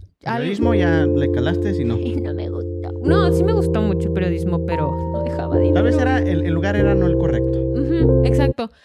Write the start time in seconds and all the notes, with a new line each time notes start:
0.59 F2 D4 F4 A4
0.65 C5
3.05 E2 E3 E4 G4 A#4
3.11 C5
4.72 A#5
5.14 D5
5.52 F2 D4 F4 A4 C5
6.77 C2 C3 D4 G4 A#4 C5
6.83 E4
8.00 C2 C3 C4 F4 A4 A#4
8.09 C5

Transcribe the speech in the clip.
al- Periodismo ya le calaste, si no. no me gustó. No, sí me gustó mucho el periodismo, pero no dejaba dinero. Tal vez era el, el lugar era no el correcto. Exacto.